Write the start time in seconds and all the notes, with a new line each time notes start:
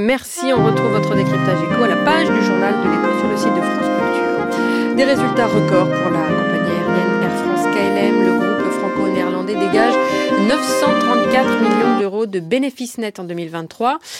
0.37 F4
0.55 C3 D#3 G3 C4 D#4 G4
0.74 C5
0.93 D#3 G3 C4 D#4
1.12 C3 D#3 G3 C4 D#4 C5
1.31 D#5
1.50 G3 C4 D#4 C5
1.69 G3 A#3 D4 G4 D5
2.07 G3 A#3 D4 G4 C5
2.27 G3 A#3 D4 G4 A#4
2.65 A#3 D4 G4
2.84 G#3 C4 D#4 F4 G#4
3.03 C5
3.23 G#3 C4 D#4 F4
3.42 G#3 C4 D#4 F4 C5
3.61 D#5
3.80 C4 D#4 F4 C5
4.00 A#3 D4 F4 A#4
4.38 A#3 D4 F4 G#4 A#4
4.50 C5
4.57 A#3 D4 F4 A#4
4.94 D4 F4 A#4
5.14 C3 D#3 G3 C4 D#4 G4
5.34 C5
5.52 D#3 G3 C4 D#4
5.71 C3 D#3 G3 C4 D#4 C5
5.92 D#5
6.09 G3 C4 D#4 C5
6.22 D#5
6.28 F3 G#3 C4 F4 D5
6.66 F3 G#3 C4 F4 C5
6.86 F3 G#3 C4 F4 A#4
7.23 G#3 C4 D#4 F4
7.43 A#3 D4 F4 A#4
7.63 A#4
7.81 A#3 D4 F4 A#4
7.99 A#3 D4 F4 A#4
8.37 D4 F4 A#4 D5
8.58 C4 D#4 G4 C5
8.95 C4 D#4 G4 C5
9.14 C4 D#4 G4 C5
9.52 D#4 F4 G4 C5
9.71 C4 D#4 G4 C5
9.87 D5
9.92 C5
10.09 C4 D#4 G4 C5 D5
10.29 C4 D#4 G4 C5
10.48 D#5
10.67 D#4 G4 C5
10.79 D#5
10.85 G3 A#3 D4 G4 D5
11.24 G3 A#3 D4 G4 C5
11.43 G3 A#3 D4 G4 A#4
11.62 G#4
11.80 D4 G4
11.85 A#3